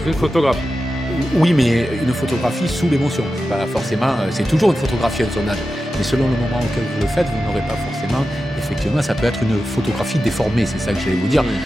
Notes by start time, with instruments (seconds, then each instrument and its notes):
Already playing: fingered electric bass F1, distorted electric guitar G2 D3 G3
0.13 kick, ride
0.51 fingered electric bass C2, distorted electric guitar C3 G3 C4, lead electric guitar E5, kick, ride
1.21 lead electric guitar D5, ride
1.61 fingered electric bass E2, snare, ride
2.28 distorted electric guitar C3 G3 C4, lead electric guitar C5, ride
2.69 fingered electric bass F2, lead electric guitar A4, kick, ride
3.37 lead electric guitar G4, ride
3.76 fingered electric bass A2, lead electric guitar D5, snare, ride
4.44 lead electric guitar C5, kick, ride
4.84 fingered electric bass D1, distorted electric guitar D2 A2 D3, lead electric guitar D5, kick, ride
5.53 ride
5.93 fingered electric bass G1, snare, ride
6.61 distorted electric guitar D2 A2 D3, lead electric guitar D5, ride
7.01 fingered electric bass F1, lead electric guitar F5, kick, ride
7.69 ride
7.91 snare
8.09 fingered electric bass C2, lead electric guitar D5, snare, ride
8.78 lead electric guitar C5, kick, ride
8.99 lead electric guitar D5
9.18 fingered electric bass C2, distorted electric guitar C3 G3 C4, lead electric guitar E5, kick, ride
9.87 lead electric guitar D5, ride
10.26 fingered electric bass E1, snare, ride
10.95 distorted electric guitar C3 G3 C4, lead electric guitar E5, ride
11.35 fingered electric bass F1, kick, ride